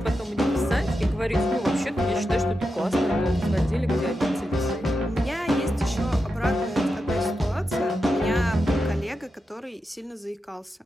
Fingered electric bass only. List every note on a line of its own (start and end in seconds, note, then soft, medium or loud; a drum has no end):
0.56 0.68 C#2 loud
0.71 0.84 A#1 medium
0.88 1.03 A1 medium
1.03 1.42 G#1 loud
1.83 muted fingered electric bass stroke soft
1.98 2.11 F#1 medium
2.30 2.56 F#1 loud
3.11 3.23 G#1 loud
3.26 3.39 F2 loud
3.43 3.54 E2 medium
3.58 3.97 D#2 loud
4.39 muted fingered electric bass stroke soft
4.54 4.67 C#2 medium
4.85 5.11 A#1 medium
5.67 5.78 C#2 medium
5.81 5.94 A#1 medium
5.98 6.13 A1 medium
6.13 6.52 G#1 loud
6.94 muted fingered electric bass stroke soft
7.09 7.22 F#1 medium
7.40 7.66 F#1 loud
8.21 8.33 G#1 loud
8.36 8.49 F2 medium
8.53 8.65 E2 medium
8.67 8.97 D#2 loud